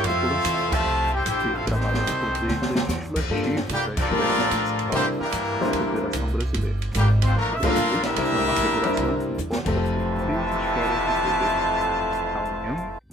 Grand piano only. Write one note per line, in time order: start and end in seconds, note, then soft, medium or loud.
3.31 3.54 G3 medium
3.31 3.55 A#3 medium
3.31 3.55 D4 medium
3.31 3.55 F4 medium
3.31 3.55 A4 medium
4.11 4.35 G3 medium
4.11 4.35 A#3 medium
4.11 4.36 D4 medium
4.11 4.36 F4 medium
4.11 4.36 A#4 medium
4.92 5.16 G3 medium
4.92 5.16 C4 medium
4.92 5.17 D4 medium
4.92 5.17 E4 medium
4.92 5.17 A#4 medium
5.61 6.11 G3 medium
5.61 6.12 C4 medium
5.61 6.12 D4 medium
5.61 6.12 E4 medium
5.61 6.12 C5 medium
7.63 7.75 G3 medium
7.63 7.75 A#3 medium
7.63 7.75 D4 medium
7.63 7.75 F4 medium
7.63 7.75 A4 medium
8.17 8.42 G3 medium
8.17 8.42 C4 medium
8.17 8.42 D4 medium
8.17 8.42 E4 medium
8.17 8.42 A#4 medium
8.85 9.36 G3 medium
8.85 9.36 C4 medium
8.85 9.36 D4 medium
8.85 9.36 E4 medium
8.85 9.36 A#4 medium
9.65 13.00 F2 medium
9.65 13.00 C3 medium
9.65 13.00 C4 medium
9.65 13.00 G4 medium
9.65 13.00 A4 medium
10.21 13.00 C5 soft
10.28 13.00 E5 soft
10.37 13.00 G5 soft
10.46 13.00 C6 soft
10.56 13.00 E6 soft
10.66 13.00 G6 soft
10.78 13.00 C7 soft